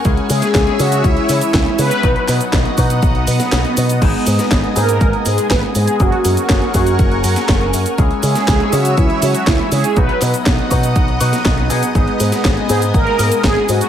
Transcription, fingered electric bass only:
\new Staff \with { instrumentName = "Fingered electric bass" } { \clef bass \time 4/4 \key gis \minor \tempo 4 = 121 cis,8 cis8 cis,8 cis8 cis,8 cis8 cis,8 cis8 | b,,8 b,8 b,,8 b,8 b,,8 b,8 b,,8 b,8 | gis,,8 gis,8 gis,,8 gis,8 gis,,8 gis,8 gis,,8 gis,8 | fis,,8 fis,8 fis,,8 fis,8 fis,,8 fis,8 fis,,8 fis,8 |
cis,8 cis8 cis,8 cis8 cis,8 cis8 cis,8 cis8 | b,,8 b,8 b,,8 b,8 b,,8 b,8 b,,8 b,8 | gis,,8 gis,8 gis,,8 gis,8 gis,,8 gis,8 gis,,8 gis,8 | }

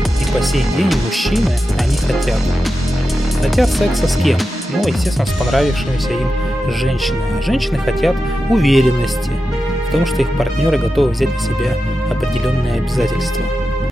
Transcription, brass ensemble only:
\new Staff \with { instrumentName = "Brass ensemble" } { \time 4/4 \key f \minor \tempo 4 = 138 r8. <c' f' aes'>16 r4. r16 <c' f' aes'>16 r4 | r8. <c' f' aes'>16 r2. | r8. <c' f' aes'>16 r4. r16 <c' f' aes'>16 r4 | r1 |
r1 | r1 | r1 | r1 | }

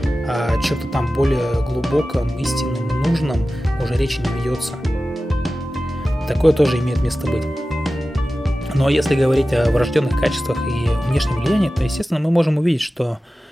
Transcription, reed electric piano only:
\new Staff \with { instrumentName = "Reed electric piano" } { \time 4/4 \key d \phrygian \tempo 4 = 100 <a d' f' c''>1 | <bes ees' g' c''>1 | <a ees' f' bes' c''>1 | <bes ees' g' d''>1 |
<a d' f' c''>1 | }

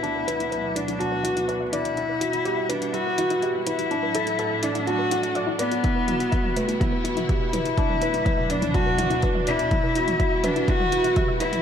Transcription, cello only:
\new Staff \with { instrumentName = "Cello" } { \time 4/4 \key e \minor \tempo 4 = 124 e'4. d'8 fis'4 r8 e'8~ | e'4. d'8 fis'4 r8 e'8~ | e'4. d'8 fis'4 r8 b8~ | b4. a8 b4 r8 e'8~ |
e'4. d'8 fis'4 r8 e'8~ | e'4. d'8 fis'4 r8 e'8 | }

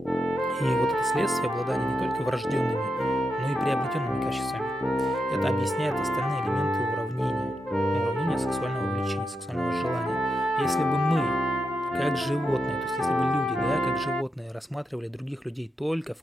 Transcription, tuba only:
\new Staff \with { instrumentName = "Tuba" } { \clef bass \time 9/8 \key f \major \tempo 4. = 76 f,,4 c,4 f,,4 c,4. | f,,4 c,4 f,,4 c,4. | c,4 g,4 c,4 g,4. | c,4 g,4 c,4 g,4. |
f,4 c,4 f,4 c,4. | f,4 c,4 f,4 c,4. | }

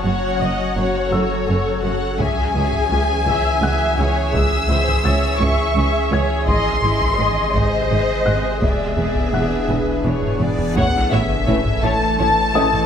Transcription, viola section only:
\new Staff \with { instrumentName = "Viola section" } { \time 6/8 \key cis \minor \tempo 4. = 56 cis''8 dis''8 cis''8 a'4. | gis'4. e''8 e''8 cis''8 | gis'8 bis'8 cis''8 e''8 e''8 cis''8 | dis''8 e'8 dis''8 bis'4. |
gis'2~ gis'16 r8. | \key a \lydian <e' cis''>8 <e' cis''>8 <e' cis''>8 <e' cis''>8 <e' cis''>8 <e' cis''>8 | }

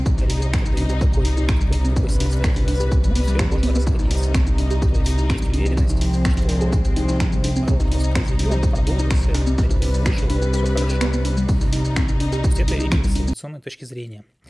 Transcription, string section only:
\new Staff \with { instrumentName = "String section" } { \time 4/4 \key c \minor \tempo 4 = 126 << { ees'1 | b'1 | ees'1 | c'1 |
ees'1 | b'1 | ees'1 | } \\ { <c g>1~ | <c g>1~ | <c g>1 | <f aes>1 |
<c g>1~ | <c g>1~ | <c g>1 | } >> }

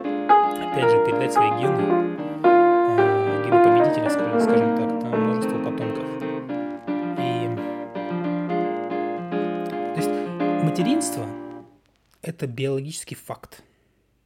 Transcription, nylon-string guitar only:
\new Staff \with { instrumentName = "Nylon-string guitar" } { \time 4/4 \key bes \major \tempo 4 = 112 << { <aes d' f'>8 r16 <aes d' f'>8 <aes d' f'>8. <aes d' f'>8. <aes d' f'>8 <aes d' f'>8. | <g bes d'>16 r16 <g bes d'>8. r16 <g bes d'>16 r16 <g bes d'>8 r16 <g bes d'>8. <g bes d'>16 <g bes ees'>16~ | <g bes ees'>16 <g bes ees'>16 <g bes ees'>8. r16 <g bes ees'>16 r16 <ees a c'>8. <ees a c'>8. <ees a c'>16 r16 | <g d' f'>8 r16 <g d' f'>8 <g d' f'>8. <g d' f'>8 r16 <g d' f'>8 <g d' f'>8 <aes d' f'>16~ |
<aes d' f'>8 <aes d' f'>8 r16 <aes d' f'>8. <aes d' f'>8 <aes d' f'>8 r16 <aes d' f'>8. | <bes, g d' f'>8 r2. r8 | } \\ { bes,4 f4 bes,4 f4 | ees4 bes,4 ees4 bes,4 | c4 g,4 f,4 c4 | bes,4 f4 bes,4 f4 |
bes,4 f4 bes,4 f4 | r1 | } >> }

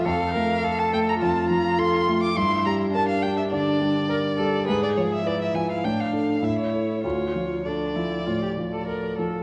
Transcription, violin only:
\new Staff \with { instrumentName = "Violin" } { \time 4/4 \key d \minor \tempo 4 = 103 f''4~ f''16 a''16 g''16 bes''16 a''8 bes''8 c'''8. d'''16 | c'''8 bes''8 a''16 f''16 g''16 e''16 d''2 | b'16 d''16 cis''16 e''16 d''16 e''16 gis''16 f''16 g''16 f''8. e''16 cis''8. | cis''4 d''2~ d''8 r8 | }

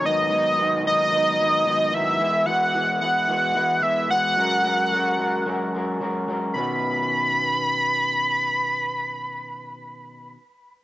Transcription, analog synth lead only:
\new Staff \with { instrumentName = "Analog synth lead" } { \time 4/4 \key b \major \tempo 4 = 111 dis''4. dis''2 e''8~ | e''8 fis''4 fis''4. e''8 fis''8~ | fis''2. r4 | b''1~ |
b''1 | }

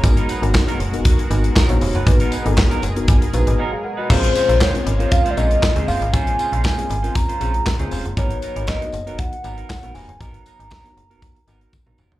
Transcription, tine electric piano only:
\new Staff \with { instrumentName = "Tine electric piano" } { \time 4/4 \key bes \phrygian \tempo 4 = 118 << { r1 | r2. <ges' ees''>16 <aes' f''>16 <bes' ges''>16 <ges' ees''>16~ | <ges' ees''>16 r2. r8. | r1 |
r1 | r1 | } \\ { <ces' ees' ges' bes'>8 r16 <ces' ees' ges' bes'>8. r16 <ces' ees' ges' bes'>8 r16 <ces' ees' ges' bes'>8 r16 <ces' ees' ges' des''>8 r16 | <ces' ees' ges' ces''>8 r16 <ces' ees' ges' a' bes'>8. r16 <ces' ees' ges' bes'>8 r16 <ces' ees' ges' ces''>8 r4 | <c' des' f' aes'>4 r16 <c' des' f' bes'>16 r16 <c' des' f' bes'>8 r16 <c' des' f' bes'>8 r16 <c' des' f' aes'>8 r16 | <c' des' f' aes'>4 r16 <c' des' f' aes'>16 r16 <c' des' f' bes'>8 r16 <c' des' f' aes'>8 r16 <c' des' f' aes'>8 r16 |
<ces' ees' ges' bes'>4 r16 <ces' ees' ges' bes'>16 r16 <ces' ees' ges' bes'>8 r16 <ces' ees' ges' bes'>8 r16 <ces' ees' ges' bes'>8 r16 | <ces' ees' ges' bes'>4 r16 <ces' ees' ges' bes'>16 r16 <ces' ees' ges' bes'>8 r16 <ces' ees' ges' bes'>8 r16 <ces' ees' ges' bes'>8 r16 | } >> }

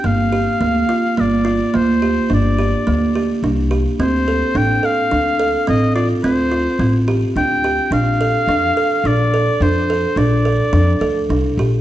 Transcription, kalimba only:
\new Staff \with { instrumentName = "Kalimba" } { \time 7/4 \key g \minor \tempo 4 = 107 bes8 g'8 bes8 f'8 bes8 f'8 bes8 g'8 d'8 g'8 bes8 g'8 d'8 g'8 | c'8 a'8 d'8 a'8 d'8 a'8 c'8 f'8 c'8 f'8 c'8 g'8 d'8 g'8 | d'8 a'8 d'8 a'8 d'8 a'8 d'8 a'8 d'8 a'8 d'8 a'8 d'8 g'8 | }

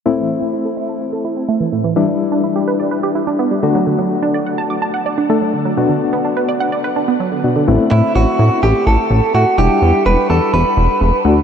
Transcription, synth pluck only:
\new Staff \with { instrumentName = "Synth pluck" } { \time 4/4 \key e \minor \tempo 4 = 126 a,16 e16 r16 c'16 e'16 a'16 e''16 a''16 e''16 a'16 e'16 c'16 a16 e16 a,16 e16 | e16 g16 r16 d'16 e'16 g'16 b'16 d''16 b'16 g'16 e'16 d'16 b16 g16 d16 fis16 | d16 fis16 r16 d'16 d''16 fis''16 a''16 d'''16 a''16 fis''16 d''16 d'16 a16 fis16 d16 fis16 | b,16 d16 r16 b16 d'16 b'16 d''16 fis''16 d''16 b'16 d'16 b16 fis16 d16 b,16 d16 |
r1 | r1 | }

